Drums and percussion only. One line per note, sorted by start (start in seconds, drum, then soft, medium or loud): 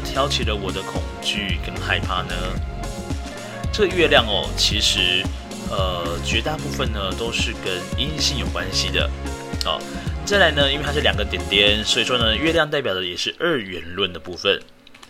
0.15 open hi-hat loud
0.31 finger snap medium
0.42 kick loud
0.42 ride medium
0.69 open hi-hat loud
0.96 kick loud
0.96 snare loud
0.96 ride medium
1.22 open hi-hat loud
1.37 high conga medium
1.49 kick loud
1.49 ride medium
1.76 finger snap medium
1.76 open hi-hat loud
2.03 kick loud
2.03 snare loud
2.03 ride medium
2.30 open hi-hat loud
2.45 finger snap medium
2.56 kick loud
2.56 ride medium
2.83 open hi-hat loud
2.98 high conga loud
3.10 kick loud
3.10 snare loud
3.10 ride medium
3.25 snare soft
3.37 open hi-hat loud
3.64 kick loud
3.64 ride medium
3.78 high conga medium
3.90 finger snap medium
3.90 open hi-hat loud
3.90 low conga medium
4.17 kick loud
4.17 snare loud
4.17 ride medium
4.43 open hi-hat loud
4.58 finger snap medium
4.71 kick loud
4.71 ride medium
4.98 open hi-hat loud
5.25 kick loud
5.25 snare loud
5.25 ride medium
5.51 open hi-hat loud
5.66 high conga loud
5.78 kick loud
5.78 ride medium
6.06 finger snap medium
6.06 open hi-hat loud
6.32 kick loud
6.32 snare loud
6.32 ride medium
6.59 open hi-hat loud
6.74 finger snap medium
6.85 kick loud
6.85 ride medium
7.12 open hi-hat loud
7.26 high conga loud
7.39 kick loud
7.39 snare loud
7.39 ride medium
7.54 snare soft
7.66 open hi-hat loud
7.92 kick loud
7.92 ride medium
8.07 high conga medium
8.19 finger snap medium
8.19 open hi-hat loud
8.46 kick loud
8.46 snare loud
8.46 ride medium
8.73 open hi-hat loud
8.88 finger snap medium
8.99 kick loud
8.99 ride medium
9.26 open hi-hat loud
9.53 kick loud
9.53 snare loud
9.53 ride medium
9.81 open hi-hat loud
9.94 high conga loud
10.06 kick loud
10.06 ride medium
10.33 finger snap medium
10.33 open hi-hat loud
10.60 kick loud
10.60 snare loud
10.60 ride medium
10.87 open hi-hat loud
11.02 finger snap medium
11.13 kick loud
11.13 ride medium
11.40 open hi-hat loud
11.55 high conga loud
11.67 kick loud
11.67 snare loud
11.67 ride medium
11.81 snare soft
11.94 open hi-hat loud
12.21 kick loud
12.21 ride medium
12.35 high conga medium
12.47 finger snap medium
12.47 open hi-hat loud
12.47 low conga medium